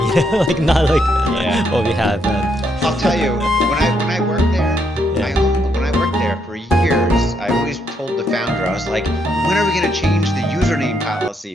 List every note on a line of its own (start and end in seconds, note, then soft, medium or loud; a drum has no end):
0.00 0.62 G1 medium
0.00 0.14 C6 loud
0.09 0.42 G3 medium
0.09 0.42 G4 medium
0.09 0.42 G5 medium
0.09 0.50 A#5 medium
0.09 high bongo medium
0.28 high bongo soft
0.28 high conga soft
0.48 0.64 A#3 medium
0.48 0.65 A#4 medium
0.48 0.65 C#5 medium
0.48 high bongo medium
0.48 high conga medium
0.48 high timbale medium
0.48 low timbale medium
0.67 1.22 C2 loud
0.67 1.00 G3 loud
0.67 1.00 G4 loud
0.67 1.01 G5 loud
0.67 high bongo soft
0.67 high conga medium
0.67 high timbale medium
0.87 1.29 E6 loud
0.87 high bongo medium
0.87 high conga soft
0.87 high timbale medium
1.07 1.39 G3 medium
1.07 1.39 G4 medium
1.07 1.39 G5 medium
1.07 high conga soft
1.26 2.18 F2 medium
1.26 1.49 C6 medium
1.26 high bongo medium
1.26 low bongo medium
1.26 high conga medium
1.26 high timbale medium
1.26 low timbale medium
1.46 1.78 G#3 medium
1.46 1.78 G#4 medium
1.46 1.78 G#5 medium
1.46 1.68 A#5 medium
1.46 high bongo soft
1.46 high conga medium
1.65 2.05 G#5 medium
1.65 high bongo medium
1.65 high timbale medium
1.85 2.17 C4 medium
1.85 2.17 C5 medium
1.85 2.17 D#5 medium
1.85 high bongo soft
1.85 high conga soft
1.85 high timbale medium
2.04 high bongo medium
2.04 high conga medium
2.04 low timbale medium
2.24 2.78 C2 medium
2.24 2.56 G#3 medium
2.24 2.56 G#4 medium
2.24 2.56 G#5 medium
2.24 2.61 G#5 loud
2.24 high bongo soft
2.24 high conga soft
2.24 low conga medium
2.24 high timbale loud
2.43 high bongo medium
2.43 high conga soft
2.62 2.95 C4 medium
2.62 2.95 C5 medium
2.62 2.95 D#5 medium
2.62 2.82 G5 loud
2.62 high conga soft
2.62 high timbale medium
2.82 3.74 A#1 loud
2.82 high bongo medium
2.82 low bongo medium
2.82 high conga medium
2.82 high timbale medium
2.82 low timbale medium
3.01 3.18 G#3 medium
3.01 3.18 G#4 medium
3.01 3.18 G#5 medium
3.01 high bongo soft
3.01 high conga medium
3.01 high timbale medium
3.21 3.53 G#3 medium
3.21 3.53 G#4 medium
3.21 3.54 G#5 medium
3.21 high bongo medium
3.40 3.77 C6 loud
3.40 high bongo soft
3.40 high conga soft
3.60 3.77 D4 medium
3.60 3.77 D5 medium
3.60 3.77 F5 medium
3.60 high bongo medium
3.60 high conga medium
3.60 high timbale medium
3.60 low timbale medium
3.80 4.35 A#2 loud
3.80 4.12 G#3 loud
3.80 4.12 G#4 medium
3.80 4.12 G#5 loud
3.80 3.92 A#5 loud
3.80 high bongo soft
3.80 high conga medium
3.80 high timbale medium
3.99 high bongo medium
3.99 high conga soft
3.99 high timbale loud
4.19 4.51 G#3 medium
4.19 4.51 G#4 medium
4.19 4.51 G#5 medium
4.19 high conga soft
4.38 5.30 D#2 loud
4.38 4.57 A#5 medium
4.38 high bongo medium
4.38 low bongo medium
4.38 high conga medium
4.38 high timbale medium
4.38 low timbale medium
4.58 4.90 D#3 medium
4.58 4.90 D#4 medium
4.58 4.90 D#5 medium
4.58 4.80 G#5 medium
4.58 high bongo soft
4.77 4.97 G5 medium
4.77 high bongo medium
4.77 high conga soft
4.77 high timbale medium
4.96 5.28 G3 medium
4.96 5.29 G4 medium
4.96 5.29 A#4 medium
4.96 high bongo soft
4.96 high conga soft
4.96 high timbale medium
5.16 high bongo medium
5.16 high conga loud
5.16 low timbale medium
5.35 5.90 C2 loud
5.35 5.67 G3 loud
5.35 5.68 G4 loud
5.35 5.68 G5 loud
5.35 high bongo soft
5.35 high conga soft
5.35 low conga medium
5.35 high timbale loud
5.55 high bongo medium
5.55 high conga soft
5.55 low conga medium
5.74 6.06 A#3 medium
5.74 6.06 A#4 medium
5.74 6.06 C5 medium
5.74 high conga soft
5.74 high timbale medium
5.93 6.30 F2 loud
5.93 6.12 C6 loud
5.93 high bongo medium
5.93 low bongo medium
5.93 high conga medium
5.93 high timbale loud
5.93 low timbale medium
6.13 6.29 G#3 medium
6.13 6.29 G#4 medium
6.13 6.29 G#5 medium
6.13 6.31 A#5 medium
6.13 high bongo soft
6.13 high conga medium
6.13 high timbale medium
6.71 6.86 F2 loud
6.71 6.84 F4 loud
6.71 6.84 G#4 loud
6.71 6.84 C5 loud
6.71 6.83 G#5 loud
6.71 low bongo loud
6.71 high conga medium
6.71 high timbale loud
6.90 7.05 F2 loud
6.90 7.04 F4 loud
6.90 7.04 G#4 loud
6.90 7.04 C5 loud
6.90 7.03 G#5 loud
6.90 low bongo loud
6.90 high conga medium
6.90 high timbale loud
7.10 7.25 A#1 loud
7.10 7.23 F4 loud
7.10 7.23 G#4 medium
7.10 7.23 A#4 loud
7.10 7.23 A#5 loud
7.10 low bongo loud
7.10 high conga loud
7.10 high timbale medium
7.48 7.64 A#1 loud
7.48 7.62 F4 loud
7.48 7.62 G#4 medium
7.48 7.62 A#4 medium
7.48 7.63 A#5 loud
7.48 low bongo loud
7.48 high conga medium
7.48 high timbale medium
7.87 high bongo medium
7.87 high conga soft
7.87 high timbale medium
8.07 8.40 G3 medium
8.07 8.40 G4 medium
8.07 8.40 A#4 medium
8.07 high bongo soft
8.07 high conga soft
8.07 high timbale medium
8.27 8.46 D#5 medium
8.27 high bongo medium
8.27 high conga medium
8.27 low timbale soft
8.47 9.02 A#1 medium
8.47 8.79 D#3 medium
8.47 8.79 D#4 medium
8.47 8.80 D#5 loud
8.47 9.07 F5 medium
8.47 high bongo soft
8.47 high conga soft
8.47 low conga medium
8.47 high timbale medium
8.66 high bongo medium
8.66 high conga soft
8.66 low conga medium
8.86 9.18 G3 medium
8.86 9.18 G4 medium
8.86 9.18 A#4 medium
8.86 high conga soft
8.86 high timbale medium
9.05 9.97 D#2 medium
9.05 9.27 G5 loud
9.05 high bongo medium
9.05 low bongo medium
9.05 high conga medium
9.05 high timbale medium
9.05 low timbale medium
9.25 9.41 D#3 medium
9.25 9.41 D#4 medium
9.25 9.41 D#5 medium
9.25 9.85 A#5 loud
9.25 high bongo soft
9.25 high conga medium
9.25 high timbale medium
9.44 9.76 D#3 medium
9.44 9.76 D#4 medium
9.44 9.77 D#5 medium
9.44 high bongo medium
9.44 high conga soft
9.64 high bongo soft
9.64 high conga soft
9.83 9.99 G3 medium
9.83 10.00 G4 medium
9.83 10.00 A#4 medium
9.83 10.03 G5 loud
9.83 high bongo medium
9.83 high conga medium
9.83 high timbale medium
9.83 low timbale medium
10.03 10.58 G2 loud
10.03 10.35 D#3 medium
10.03 10.36 D#4 medium
10.03 10.36 D#5 medium
10.03 10.21 G#5 loud
10.03 high bongo soft
10.03 high conga medium
10.03 high timbale medium
10.22 10.63 G5 loud
10.22 high bongo medium
10.22 high conga soft
10.22 high timbale medium
10.42 10.74 D#3 medium
10.42 10.75 D#4 medium
10.42 10.75 D#5 medium
10.42 high conga soft
10.62 11.28 G#2 medium
10.62 11.02 F5 medium
10.62 high bongo medium
10.62 low bongo medium
10.62 high conga medium
10.62 high timbale medium
10.62 low timbale medium
10.82 11.14 D#3 medium
10.82 11.14 D#4 medium
10.82 11.14 D#5 medium
10.82 high bongo soft
11.01 11.28 F#5 loud
11.01 high bongo medium
11.01 high conga soft
11.01 high timbale medium
11.21 11.28 F#3 medium
11.21 11.28 F#4 medium
11.21 11.28 G#4 medium
11.21 high bongo soft
11.21 high conga soft
11.21 high timbale medium